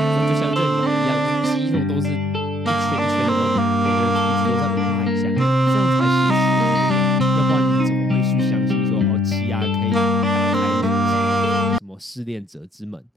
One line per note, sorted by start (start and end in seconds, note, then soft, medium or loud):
0.00 3.42 D3 medium
0.00 0.51 A3 medium
0.00 0.82 C4 soft
0.00 0.22 D4 soft
0.00 0.53 A4 medium
0.22 1.12 D4 soft
0.53 0.87 C4 medium
0.53 2.34 A4 medium
0.83 1.43 C4 medium
0.83 1.53 D4 medium
1.13 2.04 D4 soft
1.44 1.80 C4 medium
1.74 3.54 G2 medium
2.05 2.94 D4 soft
2.35 4.14 A4 medium
2.66 3.23 A#3 soft
2.66 3.00 A#3 medium
2.95 3.84 D4 medium
2.95 3.30 D4 medium
3.24 4.44 A#3 medium
3.28 3.60 C4 medium
3.55 5.37 G2 medium
3.55 5.08 A#3 medium
3.85 4.76 D4 soft
4.15 5.43 A4 soft
4.45 5.05 A#3 medium
4.77 5.43 D4 soft
5.07 5.43 A#3 soft
5.37 7.18 C3 medium
5.37 6.02 C4 medium
5.67 6.58 C4 soft
6.00 6.32 F4 medium
6.29 6.89 G3 soft
6.29 6.92 D#4 medium
6.60 6.75 A#3 soft
6.75 7.48 C4 soft
6.89 8.10 G3 medium
6.89 7.19 D4 medium
7.20 9.00 C3 medium
7.20 7.83 C4 medium
7.49 8.38 C4 soft
7.80 9.06 D#4 medium
8.10 8.70 G3 medium
8.39 9.06 C4 soft
8.70 9.65 G3 medium
9.01 10.82 G2 medium
9.32 10.22 D4 soft
9.62 11.42 A4 medium
9.92 10.51 A#3 soft
9.92 10.25 A#3 medium
10.23 11.12 D4 soft
10.23 10.55 D4 medium
10.52 11.72 A#3 soft
10.52 10.82 C4 medium
10.82 11.78 G2 medium
10.82 11.78 A#3 medium
11.13 11.78 D4 soft
11.44 11.78 A4 medium
11.73 11.78 A#3 soft